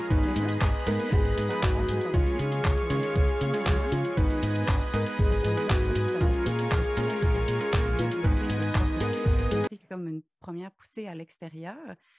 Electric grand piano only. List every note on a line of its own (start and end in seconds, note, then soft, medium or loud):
0.10 0.84 G#3 medium
0.10 0.84 B3 medium
0.10 0.84 D#4 medium
0.10 0.84 B4 medium
0.87 1.47 G#3 medium
0.87 1.47 B3 medium
0.87 1.47 D#4 medium
0.87 1.47 B4 loud
1.50 2.11 G#3 medium
1.50 2.11 B3 medium
1.50 2.11 D#4 medium
1.50 2.11 B4 medium
2.14 2.87 G#3 medium
2.14 2.87 C#4 medium
2.14 2.87 F4 medium
2.14 2.87 C#5 medium
2.90 3.51 G#3 medium
2.90 3.51 C#4 medium
2.90 3.51 F4 medium
2.90 3.51 C#5 medium
3.54 4.14 G#3 medium
3.54 4.14 C#4 medium
3.54 4.14 F4 medium
3.54 4.14 C#5 medium
4.17 4.91 G#3 medium
4.17 4.91 B3 medium
4.17 4.91 D#4 medium
4.17 4.90 B4 medium
4.94 5.54 G#3 medium
4.94 5.54 B3 medium
4.94 5.54 D#4 medium
4.94 5.54 B4 loud
5.57 6.18 G#3 medium
5.57 6.18 B3 medium
5.57 6.18 D#4 medium
5.57 6.18 B4 medium
6.21 6.94 G#3 medium
6.21 6.94 C#4 medium
6.21 6.94 F4 medium
6.21 6.94 A#4 medium
6.97 7.57 G#3 medium
6.97 7.57 C#4 medium
6.97 7.57 F4 medium
6.97 7.57 A#4 loud
7.60 8.21 G#3 medium
7.60 8.21 C#4 medium
7.60 8.21 F4 medium
7.60 8.21 A#4 medium
8.24 8.97 G#3 medium
8.24 8.97 B3 medium
8.24 8.97 D#4 medium
8.24 8.97 B4 medium
9.00 9.61 G#3 medium
9.00 9.61 B3 medium
9.00 9.61 D#4 medium
9.00 9.61 G#4 loud
9.64 9.68 G#3 medium
9.64 9.68 B3 medium
9.64 9.68 D#4 medium
9.64 9.68 B4 medium